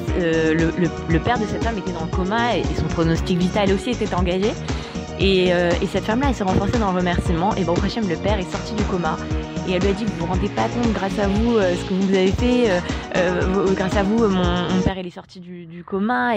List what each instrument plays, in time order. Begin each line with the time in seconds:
Already playing: string machine A#4
0.08 fingered electric bass D#2, analog polysynth F#3 A#3 D#4 F#4, analog synth lead D#4, string machine D#5 F#5 D#6, kick, closed hi-hat, cabasa
0.20 closed hi-hat, cabasa
0.33 fingered electric bass A#1, analog synth lead D#4, open hi-hat, cabasa
0.46 fingered electric bass D#2, analog polysynth F#3 A#3 D#4 F#4, closed hi-hat, cabasa
0.59 fingered electric bass D#2, analog synth lead D#4, kick, snare, closed hi-hat, cabasa
0.71 closed hi-hat, cabasa
0.84 fingered electric bass D#2, analog synth lead F#4, open hi-hat, high tom, cabasa
0.97 fingered electric bass D#2, analog polysynth F#3 A#3 D#4 F#4, closed hi-hat, cabasa
1.10 fingered electric bass D#2, analog synth lead F#4, kick, closed hi-hat, cabasa
1.24 closed hi-hat
1.35 fingered electric bass D#2, analog synth lead G#4, open hi-hat, high tom, cabasa
1.48 fingered electric bass D#2, closed hi-hat, cabasa
1.61 fingered electric bass D#2, analog synth lead A#4, kick, snare, closed hi-hat, cabasa
1.75 closed hi-hat
1.87 fingered electric bass A#1, open hi-hat, high tom, cabasa
1.99 fingered electric bass A#1, closed hi-hat, high tom, cabasa
2.13 fingered electric bass A#1, analog polysynth A#2 G#3 A#3 C#4 F4, analog synth lead G#4, string machine A#4 F5 G#5 C#6, kick, closed hi-hat, cabasa
2.25 closed hi-hat, cabasa
2.38 fingered electric bass A#2, open hi-hat, cabasa
2.51 fingered electric bass A#1, analog polysynth A#2 G#3 A#3 C#4 F4, closed hi-hat, cabasa
2.63 fingered electric bass A#1, analog synth lead F#4, kick, snare, closed hi-hat, cabasa
2.76 closed hi-hat, cabasa
2.89 fingered electric bass A#1, analog synth lead F4, open hi-hat, high tom, cabasa
3.02 fingered electric bass A#1, analog polysynth C#3 F#3 G#3 C#4 F#4, kick, closed hi-hat, cabasa
3.15 fingered electric bass C#2, analog synth lead F#4, string machine G#4 C#5 F#5 C#6, kick, closed hi-hat, cabasa
3.28 closed hi-hat, cabasa
3.41 fingered electric bass C#2, analog polysynth C#3 F#3 G#3 C#4 F#4, open hi-hat, high tom, cabasa
3.54 fingered electric bass C#2, closed hi-hat, high tom, cabasa
3.67 fingered electric bass C#2, kick, snare, closed hi-hat, cabasa
3.80 closed hi-hat
3.92 fingered electric bass G#1, snare, open hi-hat, cabasa
4.05 fingered electric bass G#1, snare, closed hi-hat, cabasa
4.18 fingered electric bass D#2, analog polysynth D#3 A#3 D#4 F#4 A#4, synth arpeggio sound D#4, string machine A#4 D#5 F#5 D#6, kick, closed hi-hat, riser, cabasa
4.31 synth arpeggio sound A#4, closed hi-hat, cabasa
4.44 fingered electric bass A#1, synth arpeggio sound D#4, clap, open hi-hat, cabasa
4.56 fingered electric bass D#2, analog polysynth D#3 A#3 D#4 F#4 A#4, closed hi-hat, cabasa
4.69 fingered electric bass D#2, kick, snare, clap, closed hi-hat, cabasa
4.82 synth arpeggio sound F#5, closed hi-hat, cabasa
4.95 fingered electric bass D#2, open hi-hat, high tom, cabasa
5.07 fingered electric bass D#2, analog polysynth D#3 A#3 D#4 F#4 A#4, synth arpeggio sound A#5, closed hi-hat, cabasa
5.21 fingered electric bass D#2, kick, closed hi-hat, cabasa
5.34 synth arpeggio sound A#4, closed hi-hat
5.46 fingered electric bass D#2, synth arpeggio sound D#4, open hi-hat, high tom, cabasa
5.58 fingered electric bass D#2, closed hi-hat, cabasa
5.72 fingered electric bass D#2, kick, snare, clap, closed hi-hat, cabasa
5.85 synth arpeggio sound F#5, closed hi-hat
5.97 fingered electric bass A#1, synth arpeggio sound D#4, open hi-hat, high tom, cabasa
6.10 fingered electric bass A#1, synth arpeggio sound A#5, closed hi-hat, high tom, cabasa
6.23 fingered electric bass A#1, analog polysynth A#2 A#3 D4 F4 A#4, string machine D5 F5 D6, kick, closed hi-hat, cabasa
6.36 synth arpeggio sound A#4, closed hi-hat, cabasa
6.48 fingered electric bass A#2, synth arpeggio sound D4, clap, open hi-hat, cabasa
6.61 fingered electric bass A#1, analog polysynth A#2 A#3 D4 F4 A#4, synth arpeggio sound D5, closed hi-hat, cabasa
6.74 fingered electric bass A#1, synth arpeggio sound D4, kick, snare, clap, closed hi-hat, cabasa
6.87 synth arpeggio sound F5, closed hi-hat, cabasa
7.00 fingered electric bass A#1, synth arpeggio sound D4, open hi-hat, cabasa
7.13 fingered electric bass A#1, analog polysynth A#2 A#3 D4 F4 A#4, synth arpeggio sound A#5, kick, closed hi-hat, cabasa
7.26 fingered electric bass A#1, synth arpeggio sound D4, kick, closed hi-hat, cabasa
7.37 synth arpeggio sound A#4, closed hi-hat
7.51 fingered electric bass A#1, synth arpeggio sound D4, open hi-hat, high tom, cabasa
7.63 fingered electric bass A#1, synth arpeggio sound D5, closed hi-hat, cabasa
7.77 fingered electric bass A#1, kick, snare, clap, closed hi-hat, cabasa
7.89 synth arpeggio sound F5, closed hi-hat
8.02 fingered electric bass A#2, synth arpeggio sound D4, open hi-hat, cabasa
8.15 fingered electric bass F2, synth arpeggio sound A#5, closed hi-hat, cabasa
8.28 fingered electric bass D#2, analog polysynth D#3 A#3 D#4 F#4 A#4, synth arpeggio sound D#4, string machine D#5 F#5 D#6, kick, closed hi-hat, cabasa
8.41 synth arpeggio sound A#4, closed hi-hat, cabasa
8.53 fingered electric bass A#1, synth arpeggio sound D#4, clap, open hi-hat, cabasa
8.66 fingered electric bass D#2, analog polysynth D#3 A#3 D#4 F#4 A#4, closed hi-hat, cabasa
8.79 fingered electric bass D#2, kick, snare, clap, closed hi-hat, cabasa
8.92 synth arpeggio sound F#5, closed hi-hat, cabasa
9.05 fingered electric bass D#2, synth arpeggio sound D#4, open hi-hat, high tom, cabasa
9.18 fingered electric bass D#2, analog polysynth D#3 A#3 D#4 F#4 A#4, synth arpeggio sound A#5, closed hi-hat, cabasa
9.31 fingered electric bass D#2, synth arpeggio sound D#4, kick, closed hi-hat, cabasa
9.43 synth arpeggio sound A#4, closed hi-hat
9.56 fingered electric bass D#2, synth arpeggio sound D#4, open hi-hat, high tom, cabasa
9.68 fingered electric bass D#2, synth arpeggio sound D#5, closed hi-hat, cabasa
9.82 fingered electric bass D#2, synth arpeggio sound D#4, kick, snare, clap, closed hi-hat, cabasa
9.94 synth arpeggio sound F#5, closed hi-hat
10.07 fingered electric bass A#1, synth arpeggio sound D#4, open hi-hat, high tom, cabasa
10.20 fingered electric bass A#1, synth arpeggio sound A#5, closed hi-hat, high tom, cabasa
10.33 fingered electric bass A#1, analog polysynth A#2 A#3 C#4 F4 G#4, synth arpeggio sound C#4, string machine F5 G#5 C#6, kick, closed hi-hat, cabasa
10.46 synth arpeggio sound G#4, closed hi-hat, cabasa
10.58 fingered electric bass A#2, synth arpeggio sound C#4, clap, open hi-hat, cabasa
10.71 fingered electric bass A#1, analog polysynth A#2 A#3 C#4 F4 G#4, synth arpeggio sound A#4, closed hi-hat, cabasa
10.84 fingered electric bass A#1, synth arpeggio sound C#4, kick, snare, clap, closed hi-hat, cabasa
10.97 synth arpeggio sound C#5, closed hi-hat, cabasa
11.10 fingered electric bass A#1, synth arpeggio sound C#4, open hi-hat, high tom, cabasa
11.23 fingered electric bass A#1, analog polysynth A#2 A#3 C#4 F4 G#4, synth arpeggio sound F5, kick, closed hi-hat, cabasa
11.35 fingered electric bass A#1, synth arpeggio sound C#4, kick, closed hi-hat, cabasa
11.49 synth arpeggio sound G#4, closed hi-hat
11.61 fingered electric bass A#1, synth arpeggio sound C#4, open hi-hat, high tom, cabasa
11.74 fingered electric bass A#1, synth arpeggio sound A#4, closed hi-hat, cabasa
12.00 snare
12.13 snare
12.26 snare
12.38 fingered electric bass D#2, analog polysynth F#3 A#3 D#4 F#4, synth arpeggio sound D#4, string machine A#4 D#5 F#5 D#6, analog synth lead A#4, kick, closed hi-hat, crash, cabasa
12.51 synth arpeggio sound A#4, closed hi-hat, cabasa
12.64 fingered electric bass A#1, synth arpeggio sound D#4, open hi-hat, cabasa
12.77 fingered electric bass D#2, analog polysynth F#3 A#3 D#4 F#4, synth arpeggio sound D#5, closed hi-hat, cabasa
12.89 fingered electric bass D#2, synth arpeggio sound D#4, kick, snare, clap, closed hi-hat, cabasa
13.03 synth arpeggio sound F#5, closed hi-hat, cabasa
13.15 fingered electric bass D#2, synth arpeggio sound D#4, analog synth lead G#4, clap, open hi-hat, high tom, cabasa
13.28 fingered electric bass D#2, analog polysynth F#3 A#3 D#4 F#4, synth arpeggio sound A#5, closed hi-hat, cabasa
13.41 fingered electric bass D#2, synth arpeggio sound D#4, analog synth lead F#4, kick, closed hi-hat, cabasa
13.54 synth arpeggio sound A#4, closed hi-hat
13.66 fingered electric bass D#2, synth arpeggio sound D#4, analog synth lead D#4, snare, open hi-hat, high tom, cabasa
13.79 fingered electric bass D#2, synth arpeggio sound D#5, closed hi-hat, cabasa
13.92 fingered electric bass D#2, synth arpeggio sound D#4, kick, snare, clap, closed hi-hat, cabasa
14.05 synth arpeggio sound F#5, closed hi-hat
14.18 fingered electric bass A#1, synth arpeggio sound D#4, open hi-hat, high tom, cabasa
14.30 fingered electric bass A#1, synth arpeggio sound A#5, closed hi-hat, high tom, cabasa
14.43 fingered electric bass A#1, analog polysynth A#2 F3 A#3 D4 F4, synth arpeggio sound D4, analog synth lead A#4, string machine D5 F5 D6, kick, closed hi-hat, cabasa
14.56 synth arpeggio sound A#4, closed hi-hat, cabasa
14.69 fingered electric bass A#2, synth arpeggio sound D4, open hi-hat, cabasa
14.82 fingered electric bass A#1, analog polysynth A#2 F3 A#3 D4 F4, synth arpeggio sound D5, closed hi-hat, cabasa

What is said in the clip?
euh, le, le, le, père de cette femme était dans le coma et, son pronostic vital aussi était engagé. Et, euh, et cette femme-là, elle s'est renforcée dans le remerciement. Et bon, au le père est sorti du coma. Et elle lui a dit, vous vous rendez pas compte, grâce à vous, euh, ce que vous avez fait, euh, euh, grâce à vous, mon, mon, père, il est sorti du, du coma.